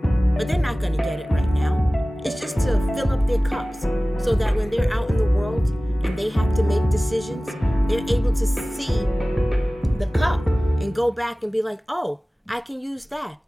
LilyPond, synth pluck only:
\new Staff \with { instrumentName = "Synth pluck" } { \time 4/4 \key d \major \tempo 4 = 95 r8 d''16 r8. e''16 r8. fis''16 r16 e''16 r16 d''16 r16 | r8 e''16 r8. fis''16 r4. r16 b'16 r16 | r1 | r1 |
a'8 a'8 r2. | }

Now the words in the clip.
But they're not going to get it right now. It's just to fill up their cups so that when they're out in the world and they have to make decisions, they're able to see the cup and go back and be like, oh, I can use that.